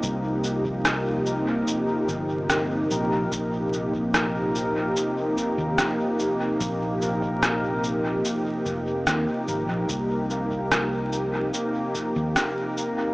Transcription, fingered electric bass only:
X:1
M:4/4
L:1/16
Q:1/4=73
K:Cm
V:1 name="Fingered electric bass" clef=bass
C,,8 z2 G,,,4 B,,,2 | B,,,8 z3 E,, z4 | B,,,8 z2 F,,,2 E,, z A,,, B,,, | C,,8 z3 E,, z4 |]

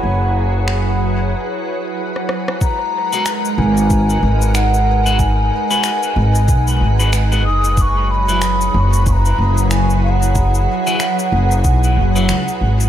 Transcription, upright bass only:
X:1
M:4/4
L:1/8
Q:"Swing 16ths" 1/4=93
K:G#m
V:1 name="Upright bass" clef=bass
F,,,4 z4 | z3 G,,,2 G,,,3- | G,,, z2 G,,, B,,, G,,,2 F,,,- | F,,,3 F,,,2 F,,,3- |
F,,, z2 F,,, B,,, F,,, C,, G,,, |]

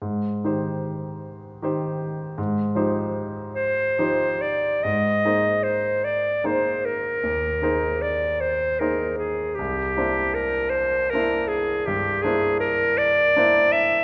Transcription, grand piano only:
X:1
M:12/8
L:1/8
Q:3/8=51
K:Ablyd
V:1 name="Grand piano"
A,, [E,EGc]3 [E,EGc]2 A,, [F,EGc]3 [F,EGc]2 | A,, [B,EAc]3 [B,EAc]2 E,, [B,EAc]3 [B,EAc]2 | C,, [B,D=Ec]3 [B,DEc]2 G,, [B,DEc]3 [B,DEc]2 |]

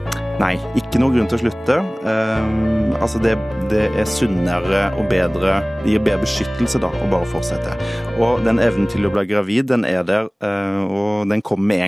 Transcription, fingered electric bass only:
X:1
M:4/4
L:1/16
Q:"Swing 16ths" 1/4=105
K:Dm
V:1 name="Fingered electric bass" clef=bass
A,,,6 E,,6 z4 | D,,3 D,,3 C,,4 D,,4 B,,,2 | C,,3 C,,3 D,,4 C,,6 | B,,,3 B,,,3 A,,,4 B,,,4 F,,,2 |]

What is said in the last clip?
Nei, ikke noe grunn til å slutte. Um, altså det, det er sunnere og bedre Det gir bedre beskyttelse da, å bare fortsette. Og den evnen til å bli gravid, den er der, uh, og den kommer med